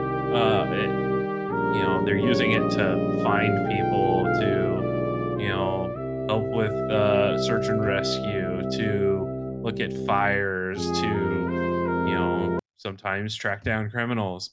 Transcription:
Already playing: tuba C2, trombone D#3, euphonium G3, french horn section G4, trumpet section G4
1.49 tuba A#1, trombone C#3, euphonium G3, french horn section G4, trumpet section A#4
2.21 trumpet section C#5
2.57 trumpet section D#5
3.28 trumpet section F5
3.65 tuba B1, trombone D3, euphonium G#3, french horn section F4, trumpet section G5
4.22 trumpet section F5
4.39 trumpet section E5
4.77 trombone D3, euphonium G#3, french horn section F4, trumpet section D5
5.36 trumpet section C5
5.54 trumpet section D5
5.95 tuba C2, trombone C3, euphonium G3, french horn section G4, trumpet section E5
10.74 tuba F2, trombone C3, euphonium G#3, french horn section F4, trumpet section G#4
11.13 trumpet section A#4
11.48 trumpet section C5
11.86 trumpet section A#4

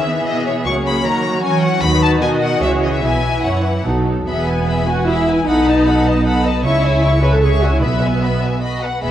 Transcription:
Already playing: cello section D#3, viola section E3, violin section G#4 E5
0.08 viola section B3
0.26 cello section B2, violin section D#5
0.46 violin section C#5
0.65 double bass section C#2, cello section C#3, viola section F#3 A#3, violin section C#5 C#6
0.87 violin section B5
1.05 cello section D#3, viola section F#3, violin section A#4 A#5
1.25 violin section F#4
1.43 cello section E3, viola section C#4, violin section C#5 G#5
1.62 violin section F#5
1.82 double bass section D#2, cello section D#3, viola section F#3 D#4, violin section F#4 B4 B5
2.03 violin section A5
2.21 cello section B2, viola section D#3 F#4, violin section D#5 G#5
2.42 violin section F#5
2.60 double bass section C#2, cello section C#3, viola section E3, violin section G#4 C#5 E5
2.82 violin section D#5
2.94 violin section E5
3.02 double bass section B1, cello section B2, viola section E3 E4, violin section B4 E5 G#5
3.43 cello section F#2, violin section C#5 F#5
3.63 violin section B4
3.85 double bass section B1, cello section B2, viola section F#3 D#4, violin section A4
4.26 double bass section E1, cello section E2, viola section B3, violin section G#4 E5 B5
4.46 violin section B4 G#5
4.66 violin section G#4 E5 B5
4.86 viola section F#4, violin section B4 G#5
5.07 viola section E4, violin section G#4 E5 B5
5.27 violin section B4 G#5
5.46 double bass section B1, cello section B2, viola section D#4, violin section A4 F#5 B5
5.66 violin section B4 D#5 A5
5.85 violin section A4 F#5 B5
6.06 violin section B4 D#5 A5
6.24 violin section A4 F#5 B5
6.44 violin section B4 D#5 A5
6.63 double bass section C#2, cello section C#3, viola section E4, violin section C#5 E5 C#6
6.83 violin section C#5 E5 G#5
7.03 violin section C#5 E5 C#6
7.22 viola section B4, violin section C#5 E5 G#5
7.33 viola section A4
7.42 viola section G#4, violin section C#5 E5 C#6
7.62 viola section F#4, violin section C#5 E5 G#5
7.73 viola section E4
7.81 double bass section B1, cello section B2, viola section B3, violin section B4 E5 B5
8.02 violin section B4 E5 G#5
8.22 violin section B4 E5 B5
8.41 violin section B4 E5 G#5
8.62 violin section F#4 D#5 B5
8.81 violin section B4 F#5
9.02 double bass section E1, cello section E2, viola section B3, violin section G#4 E5 B5

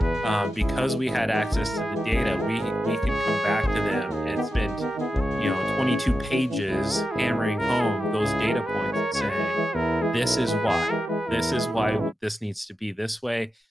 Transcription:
0.00 tuba E2, flugelhorn G#4, trumpet B4, kick
0.13 snare
0.24 euphonium E3 G#3, snare
0.33 snare
0.41 euphonium E3 G#3, snare
0.52 snare
0.60 tuba C#2, flugelhorn E4, trumpet G#4, kick
0.74 snare
0.87 euphonium E3 G#3, snare
1.06 tuba G#1, flugelhorn E4, trumpet G#4, snare
1.32 euphonium E3 G#3, flugelhorn D#4, trumpet G4, snare
1.42 snare
1.51 tuba C#2, flugelhorn E4, trumpet A#4, kick
1.64 snare
1.74 euphonium E3 G#3, flugelhorn E4, trumpet G#4
1.93 euphonium E3 G#3, trumpet G4, snare
1.98 flugelhorn D#4
2.11 tuba C#2, flugelhorn E4, trumpet G#4, kick
2.25 snare
2.38 euphonium E3 G#3, flugelhorn G4, trumpet A#4, snare
2.57 tuba G#1, flugelhorn G#4, snare
2.62 trumpet B4
2.83 euphonium E3 G#3, flugelhorn A#4, trumpet C#5, snare
2.93 snare
3.02 tuba C#2, kick
3.08 flugelhorn G#4, trumpet C#5
3.14 snare
3.26 euphonium E3 G#3, snare
3.44 euphonium E3 G#3, snare
3.63 tuba G#1, kick
3.67 flugelhorn D#4, trumpet G#4
3.75 snare
3.90 euphonium D#3 B3, trumpet A#4, snare
3.94 flugelhorn G4
4.08 tuba D#2, snare
4.13 flugelhorn D#4, trumpet G#4
4.35 euphonium D#3 B3, trumpet G4, snare
4.40 flugelhorn E4, trumpet G#4
4.46 snare
4.51 tuba G#1, flugelhorn D#4, trumpet G4, kick
4.67 snare
4.78 euphonium D#3 B3, flugelhorn G4, trumpet A#4, snare
4.96 euphonium D#3 B3, flugelhorn E4, snare
5.00 trumpet G#4
5.14 tuba C#2, kick
5.18 flugelhorn G#4, trumpet C#5
5.30 snare
5.41 euphonium E3 C#4, snare
5.54 snare
5.62 tuba G#1, snare
5.77 snare
5.88 euphonium E3 C#4, snare
5.99 snare
6.07 tuba C#2, kick
6.20 snare
6.31 euphonium E3 C#4, snare
6.40 snare
6.49 euphonium E3 C#4, snare
6.59 snare
6.67 tuba C#2, flugelhorn E4, trumpet G#4
6.92 euphonium E3 G#3, flugelhorn G4, trumpet A#4
7.11 tuba G#1, flugelhorn E4, trumpet G#4
7.38 euphonium E3, flugelhorn D#4, trumpet G4
7.43 euphonium G#3
7.58 tuba C#2, flugelhorn E4, trumpet A#4
7.81 euphonium E3 G#3, flugelhorn E4, trumpet G#4
8.00 euphonium E3 G#3, flugelhorn D#4, trumpet G4
8.19 tuba C#2, trumpet G#4
8.23 flugelhorn E4
8.47 euphonium E3 G#3, flugelhorn G4, trumpet A#4
8.66 tuba G#1, flugelhorn G#4, trumpet B4
8.93 euphonium E3 G#3, flugelhorn A#4, trumpet C#5
9.13 tuba C#2, flugelhorn G#4, trumpet C#5
9.21 flugelhorn G#4, trumpet B4
9.30 flugelhorn G#4, trumpet C#5
9.36 euphonium E3 G#3
9.55 euphonium E3 G#3
9.74 tuba E2, flugelhorn E4, trumpet A#4
10.01 euphonium E3 G#3, flugelhorn E4, trumpet G#4
10.20 tuba B1, flugelhorn E4, trumpet A#4
10.46 euphonium E3 G#3, flugelhorn G#4, trumpet B4
10.67 tuba E2, flugelhorn E4, trumpet G#4
10.90 euphonium E3 G#3, flugelhorn G4, trumpet A#4
11.08 euphonium E3 G#3, flugelhorn G#4, trumpet B4
11.26 tuba E2, flugelhorn E4, trumpet A#4
11.53 euphonium E3 G#3, flugelhorn E4, trumpet G#4
11.74 tuba B1, flugelhorn E4, trumpet G4
11.99 euphonium E3 G#3, flugelhorn C#4, trumpet E4

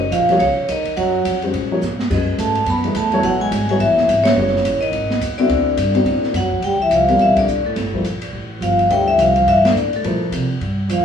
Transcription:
Already playing: upright bass F#1, trombone D#3, vibraphone D#5
0.11 upright bass A#1, trombone F3, vibraphone F5, hi-hat pedal, ride
0.29 upright piano F3 A#3 D#4 G#4 C#5, snare, ride
0.39 upright bass C#2, trombone C#3, vibraphone C#5, ride
0.57 muted upright bass stroke
0.68 upright bass D#2, trombone D#3, vibraphone D#5, hi-hat pedal, ride
0.85 muted upright bass stroke, ride
0.97 upright bass F#2, trombone F#3, vibraphone F#5, ride
1.25 upright bass F2, hi-hat pedal, ride
1.42 upright piano D#3 G#3 C#4 F#4 C5, ride
1.54 upright bass A#2, ride
1.71 upright piano F3 A#3 D#4 G#4 C#5
1.82 upright bass G#2, snare, hi-hat pedal
1.99 snare
2.10 upright bass F#2, upright piano G#3 C#4 F#4 B4 D#5, kick, crash
2.37 upright bass G#2, trombone A3, vibraphone A5, hi-hat pedal, ride
2.55 ride
2.66 upright bass F#2, trombone B3, vibraphone B5, ride
2.84 upright piano E3 A3 D#4 G#4 B4, ride
2.93 upright bass E2, trombone A3, vibraphone A5, hi-hat pedal, ride
3.12 upright piano F#3 B3 E4 A4 C#5, ride
3.22 upright bass A1, trombone F#3, vibraphone F#5, ride
3.39 trombone G#3, vibraphone G#5
3.52 upright bass G#1, hi-hat pedal, ride
3.68 upright piano F#3 B3 E4 A4 C#5, trombone G#3, vibraphone G#5, ride
3.78 upright bass A1, trombone E3, vibraphone E5, ride
3.97 muted upright bass stroke, snare
4.08 upright bass G#1, hi-hat pedal, ride
4.23 trombone C#3, vibraphone C#5, snare, ride
4.36 upright bass F#1, upright piano F#3 B3 E4 A4 C#5
4.47 snare
4.56 snare
4.64 upright bass A1, hi-hat pedal, ride
4.80 trombone D#3, vibraphone D#5, ride
4.92 upright bass G#1, ride
5.10 snare
5.21 upright bass D#2, hi-hat pedal, ride
5.37 trombone D3, upright piano C4 E4 F#4 A4 E5, vibraphone D5, ride
5.49 upright bass D2, ride
5.77 upright bass G2, hi-hat pedal, ride
5.95 upright piano C4 D#4 F#4 A4 D5, ride
6.05 upright bass A2, ride
6.23 snare
6.33 upright bass F#2, trombone F#3, vibraphone F#5, snare, hi-hat pedal, ride
6.51 kick
6.62 upright bass D2, trombone G3, vibraphone G5, ride
6.79 trombone E3, vibraphone E5, muted upright bass stroke
6.90 upright bass C2, trombone F3, vibraphone F5, hi-hat pedal, ride
7.08 trombone F3, upright piano G3 C4 F4 A#4 D5, vibraphone F5, ride
7.19 upright bass A#1, trombone E3, vibraphone E5, ride
7.36 trombone D3, vibraphone D5, kick, ride
7.47 upright bass A1, hi-hat pedal
7.64 trombone A2, vibraphone A4, muted upright bass stroke
7.76 upright bass G1, snare, ride
7.93 upright piano F3 A#3 E4 A4 C5, kick
8.04 upright bass A#1, hi-hat pedal, ride
8.22 ride
8.33 upright bass A1
8.61 upright bass G1, trombone F3, vibraphone F5, hi-hat pedal, ride
8.79 ride
8.89 upright bass D2, trombone G3, upright piano A3 D4 G4 C5 E5, vibraphone G5, ride
9.08 trombone E3, vibraphone E5
9.18 upright bass C2, trombone F3, vibraphone F5, hi-hat pedal, ride
9.36 trombone F3, vibraphone F5, ride
9.47 upright bass G2, trombone E3, vibraphone E5, ride
9.65 trombone D3, vibraphone D5, snare, ride
9.75 upright bass A2, hi-hat pedal
9.93 trombone A2, vibraphone A4, ride
10.03 upright bass A#2, upright piano F3 A#3 E4 A4 C5, ride
10.31 upright bass C3, hi-hat pedal, ride
10.61 upright bass G2, ride
10.89 upright bass E2, trombone F3, hi-hat pedal, ride
10.93 vibraphone F5
10.98 upright bass D2

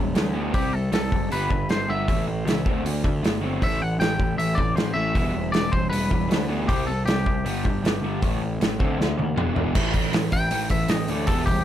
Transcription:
Already playing: picked electric bass E1, overdriven electric guitar E3 G3
0.15 picked electric bass D2, overdriven electric guitar E3 G3, snare, open hi-hat
0.34 overdriven electric guitar E3 G3 B3
0.53 picked electric bass C2, overdriven electric guitar C3 G3 C4, clean electric guitar G4, kick, open hi-hat
0.73 overdriven electric guitar C3 G3, clean electric guitar A4
0.92 picked electric bass C2, overdriven electric guitar C3 G3, clean electric guitar A4, snare, open hi-hat
1.12 picked electric bass F#1, overdriven electric guitar C3 G3, kick
1.31 picked electric bass G1, overdriven electric guitar G2 D3 G3, clean electric guitar B4, open hi-hat
1.50 picked electric bass G1, overdriven electric guitar G2 D3, kick
1.69 picked electric bass G1, overdriven electric guitar G2 D3, clean electric guitar C5, snare, open hi-hat
1.88 picked electric bass G1, overdriven electric guitar G2 D3 G3, clean electric guitar E5
2.08 picked electric bass A1, overdriven electric guitar A2 E3 A3, kick, open hi-hat
2.27 overdriven electric guitar A2 E3
2.47 picked electric bass C#2, overdriven electric guitar A2 E3, snare, open hi-hat
2.65 picked electric bass D2, overdriven electric guitar D3 A3 C4, kick
2.85 picked electric bass D2, overdriven electric guitar D3 A3, open hi-hat
3.04 picked electric bass D2, overdriven electric guitar D3 A3, kick
3.23 picked electric bass G1, overdriven electric guitar D3 A3, snare, open hi-hat
3.42 overdriven electric guitar D3 A3 C4
3.61 picked electric bass A1, overdriven electric guitar A2 E3 A3, clean electric guitar E5, kick, open hi-hat
3.81 overdriven electric guitar A2 E3, clean electric guitar F#5
3.99 picked electric bass A1, overdriven electric guitar A2 E3, clean electric guitar G5, snare, open hi-hat
4.19 picked electric bass A1, overdriven electric guitar A2 E3, kick
4.38 picked electric bass A1, overdriven electric guitar A2 E3, clean electric guitar E5, open hi-hat
4.55 picked electric bass A1, overdriven electric guitar A2 E3, clean electric guitar D5, kick
4.76 picked electric bass A1, overdriven electric guitar A2 E3, clean electric guitar C5, snare, open hi-hat
4.94 picked electric bass A1, overdriven electric guitar A2 E3 A3, clean electric guitar E5
5.14 picked electric bass E1, overdriven electric guitar E3 G3 B3, kick, open hi-hat
5.33 overdriven electric guitar E3 G3
5.52 picked electric bass E1, overdriven electric guitar E3 G3, clean electric guitar D5, snare, open hi-hat
5.72 overdriven electric guitar E3 G3, clean electric guitar C5, kick
5.90 picked electric bass E1, overdriven electric guitar E3 G3, clean electric guitar B4, open hi-hat
6.10 picked electric bass E1, overdriven electric guitar E3 G3, kick
6.29 picked electric bass D2, overdriven electric guitar E3 G3, snare, open hi-hat
6.48 overdriven electric guitar E3 G3 B3
6.68 picked electric bass C2, overdriven electric guitar C3 G3 C4, clean electric guitar G4, kick, open hi-hat
6.87 overdriven electric guitar C3 G3, clean electric guitar A4
7.05 picked electric bass C2, overdriven electric guitar C3 G3, clean electric guitar G4, snare, open hi-hat
7.26 picked electric bass C2, overdriven electric guitar C3 G3, kick
7.45 picked electric bass G1, overdriven electric guitar G2 D3 G3, open hi-hat
7.65 picked electric bass G1, overdriven electric guitar G2 D3, kick
7.84 picked electric bass G1, overdriven electric guitar G2 D3, snare, open hi-hat
8.03 picked electric bass G1, overdriven electric guitar G2 D3 G3
8.22 picked electric bass A1, overdriven electric guitar A2 E3 A3, kick, open hi-hat
8.42 overdriven electric guitar A2 E3
8.60 picked electric bass A1, overdriven electric guitar A2 E3, snare, open hi-hat
8.79 picked electric bass D2, overdriven electric guitar D3 A3 C4, kick
8.99 picked electric bass D2, overdriven electric guitar D3 A3, snare
9.18 picked electric bass D#2, overdriven electric guitar D3 A3, high tom
9.36 picked electric bass E1, overdriven electric guitar E3 B3 D4, mid tom
9.55 overdriven electric guitar E3 B3 D4, floor tom
9.74 picked electric bass A1, overdriven electric guitar A2 E3 A3, kick, crash
9.94 overdriven electric guitar A2 E3, kick, open hi-hat
10.13 picked electric bass A1, overdriven electric guitar A2 E3, snare, open hi-hat
10.32 picked electric bass A1, overdriven electric guitar A2 E3, clean electric guitar G5, kick, open hi-hat
10.51 picked electric bass A1, overdriven electric guitar A2 E3, open hi-hat
10.69 picked electric bass A1, overdriven electric guitar A2 E3, clean electric guitar E5, kick, open hi-hat
10.88 picked electric bass A1, overdriven electric guitar A2 E3, clean electric guitar D#5, snare, open hi-hat
11.08 picked electric bass D2, overdriven electric guitar A2 E3 A3, clean electric guitar D5, open hi-hat
11.27 picked electric bass E1, overdriven electric guitar E3 G3 B3, clean electric guitar A4, kick, open hi-hat
11.46 overdriven electric guitar E3 G3, clean electric guitar G4, kick, open hi-hat

